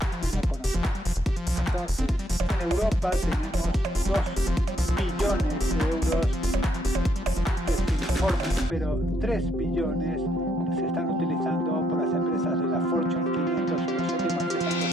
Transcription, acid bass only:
0.02 0.12 G4 loud
0.12 0.22 F3 loud
0.23 0.29 F4 medium
0.33 0.40 G3 loud
0.43 0.50 F3 medium
0.64 0.74 G4 loud
0.74 0.84 F3 loud
0.85 0.92 F4 medium
0.95 1.02 G3 loud
1.05 1.12 F3 medium
1.26 1.36 G4 loud
1.36 1.46 F3 loud
1.47 1.57 F3 loud
1.57 1.69 F3 medium
1.67 1.72 G3 loud
1.78 1.85 F3 medium
1.99 2.05 C4 medium
2.09 2.16 F4 medium
2.19 2.26 G3 loud
2.30 2.36 F3 medium
2.40 2.47 F3 medium
2.50 2.60 G4 loud
2.61 2.70 F3 loud
2.71 2.78 F4 medium
2.81 2.88 G3 loud
2.92 2.98 F3 medium
3.02 3.09 F3 medium
3.12 3.22 G4 loud
3.23 3.32 F3 loud
3.33 3.40 F4 medium
3.43 3.50 G3 loud
3.54 3.60 F3 medium
3.64 3.71 F3 medium
3.74 3.84 G4 loud
3.85 3.95 F3 loud
3.95 4.02 F4 medium
4.05 4.12 G3 loud
4.16 4.23 F3 medium
4.26 4.33 F3 medium
4.36 4.46 G4 loud
4.47 4.57 F3 loud
4.57 4.64 F4 medium
4.67 4.74 G3 loud
4.78 4.85 F3 medium
4.88 4.95 F3 medium
4.98 5.08 G4 loud
5.09 5.19 F3 loud
5.19 5.26 F4 medium
5.30 5.36 G3 loud
5.40 5.47 F3 medium
5.50 5.57 F3 medium
5.61 5.70 G4 loud
5.71 5.81 F3 loud
5.81 5.88 F4 medium
5.92 5.98 G3 loud
6.02 6.09 F3 medium
6.12 6.19 F3 medium
6.23 6.32 G4 loud
6.33 6.43 F3 loud
6.43 6.50 F4 medium
6.54 6.61 G3 loud
6.64 6.71 F3 medium
6.74 6.81 F3 medium
6.85 6.95 G4 loud
6.95 7.05 F3 loud
7.05 7.12 F4 medium
7.16 7.23 G3 loud
7.26 7.33 F3 medium
7.36 7.43 F3 medium
7.47 7.57 G4 loud
7.57 7.67 F3 loud
7.67 7.74 F4 medium
7.78 7.85 G3 loud
7.88 7.95 F3 medium
7.98 8.05 F3 medium
8.09 8.16 F3 loud
8.19 8.29 F3 loud
8.30 8.36 F3 medium
8.40 8.50 D#3 medium
8.50 8.57 F3 loud
8.71 8.78 F3 medium
8.81 8.88 F3 medium
8.92 9.01 G4 loud
9.02 9.12 F3 loud
9.12 9.19 F4 medium
9.23 9.29 G3 loud
9.33 9.40 F3 medium
9.43 9.50 F3 medium
9.54 9.63 G4 loud
9.64 9.74 F3 loud
9.74 9.81 F4 medium
9.85 9.92 G3 loud
9.95 10.02 F3 medium
10.05 10.12 F3 medium
10.16 10.26 G4 loud
10.26 10.36 F3 loud
10.36 10.43 F4 medium
10.47 10.54 G3 loud
10.57 10.64 F3 medium
10.67 10.74 F3 medium
10.78 10.88 G4 loud
10.88 10.98 F3 loud
10.99 11.05 F4 medium
11.09 11.16 G3 loud
11.19 11.26 F3 medium
11.30 11.36 F3 medium
11.40 11.50 G4 loud
11.50 11.60 F3 loud
11.61 11.67 F4 medium
11.71 11.78 G3 loud
11.81 11.88 F3 medium
11.92 11.98 F3 medium
12.02 12.12 G4 loud
12.12 12.22 F3 loud
12.23 12.29 F4 medium
12.33 12.40 G3 loud
12.43 12.50 F3 medium
12.54 12.60 F3 medium
12.64 12.74 G4 loud
12.74 12.84 F3 loud
12.85 12.92 F4 medium
12.95 13.02 G3 loud
13.05 13.12 F3 medium
13.16 13.23 F3 medium
13.26 13.36 G4 loud
13.36 13.46 F3 loud
13.47 13.54 F4 medium
13.57 13.64 G3 loud
13.67 13.74 F3 medium
13.78 13.85 F3 medium
13.88 13.98 G4 loud
13.98 14.08 F3 loud
14.09 14.16 F4 medium
14.19 14.26 G3 loud
14.29 14.36 F3 medium
14.40 14.47 F3 medium
14.50 14.60 G4 loud
14.60 14.70 F3 loud
14.71 14.81 F3 loud
14.81 14.92 F3 medium

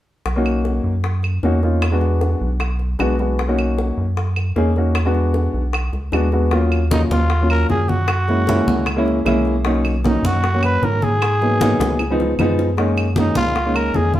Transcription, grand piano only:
0.36 0.91 A#3 medium
0.36 0.91 C#4 medium
0.36 0.91 D#4 medium
0.36 0.92 F#4 medium
1.43 1.57 A#3 medium
1.43 1.57 C#4 medium
1.43 1.58 D#4 medium
1.43 1.58 F#4 medium
1.62 1.82 A#3 medium
1.62 1.83 C#4 medium
1.62 1.83 D#4 medium
1.62 1.83 F4 medium
1.91 2.47 G#3 medium
1.91 2.47 B3 medium
1.91 2.47 D4 medium
1.91 2.48 F#4 medium
2.99 3.13 G#3 medium
2.99 3.14 B3 medium
2.99 3.14 D4 medium
2.99 3.14 F#4 medium
3.19 3.39 G#3 medium
3.19 3.39 B3 medium
3.19 3.39 D4 medium
3.19 3.40 F#4 medium
3.48 4.03 A#3 medium
3.48 4.03 C#4 medium
3.48 4.04 D#4 medium
3.48 4.04 F#4 medium
4.56 4.70 A#3 medium
4.56 4.70 C#4 medium
4.56 4.71 D#4 medium
4.56 4.71 G#4 medium
4.76 4.96 A#3 medium
4.76 4.96 C#4 medium
4.76 4.96 D#4 medium
4.76 4.97 F#4 medium
5.05 5.60 G#3 medium
5.05 5.60 B3 medium
5.05 5.61 D4 medium
5.05 5.61 F#4 medium
6.12 6.26 G#3 medium
6.12 6.27 B3 medium
6.12 6.27 D4 medium
6.12 6.27 F#4 medium
6.33 6.52 G#3 medium
6.33 6.52 B3 medium
6.33 6.53 D4 medium
6.33 6.53 F#4 medium
6.52 6.79 F#3 medium
6.52 6.80 A#3 medium
6.52 6.80 C#4 medium
6.52 6.80 F4 medium
6.91 7.26 F#3 medium
6.91 7.26 A#3 medium
6.91 7.26 C#4 medium
6.91 7.26 F4 medium
7.41 7.95 F#3 medium
7.41 7.96 A#3 medium
7.41 7.96 C#4 medium
7.41 7.96 F4 medium
8.28 8.42 G#3 medium
8.28 8.42 A#3 medium
8.28 8.42 C#4 medium
8.28 8.43 E4 medium
8.48 8.82 G#3 medium
8.48 8.82 A#3 medium
8.48 8.82 C#4 medium
8.48 8.83 E4 medium
8.96 9.17 G#3 medium
8.96 9.17 A#3 medium
8.96 9.18 C#4 medium
8.96 9.18 E4 medium
9.25 9.53 G#3 medium
9.25 9.54 A#3 medium
9.25 9.54 C#4 medium
9.25 9.54 E4 loud
9.65 9.93 F#3 medium
9.65 9.93 A#3 medium
9.65 9.93 C#4 medium
9.65 9.93 D#4 medium
10.04 10.38 F#3 medium
10.04 10.39 A#3 medium
10.04 10.39 C#4 medium
10.04 10.39 D#4 medium
10.53 11.08 F#3 medium
10.53 11.08 A#3 medium
10.53 11.09 C#4 medium
10.53 11.09 F#4 medium
11.41 11.55 F#3 medium
11.41 11.55 A#3 medium
11.41 11.55 B3 medium
11.41 11.56 D#4 medium
11.60 11.95 F#3 medium
11.60 11.95 A#3 medium
11.60 11.95 B3 medium
11.60 11.96 D#4 medium
12.10 12.31 F3 medium
12.10 12.31 G#3 medium
12.10 12.31 B3 medium
12.10 12.31 D#4 loud
12.40 12.67 F3 medium
12.40 12.67 G#3 medium
12.40 12.67 B3 medium
12.40 12.67 D#4 loud
12.77 13.05 G#3 medium
12.77 13.05 A#3 medium
12.77 13.06 C#4 medium
12.77 13.06 D#4 medium
13.18 13.52 G#3 medium
13.18 13.52 A#3 medium
13.18 13.52 C#4 medium
13.18 13.53 D#4 medium
13.65 14.20 G#3 medium
13.65 14.20 A#3 medium
13.65 14.20 C#4 medium
13.65 14.20 D#4 medium

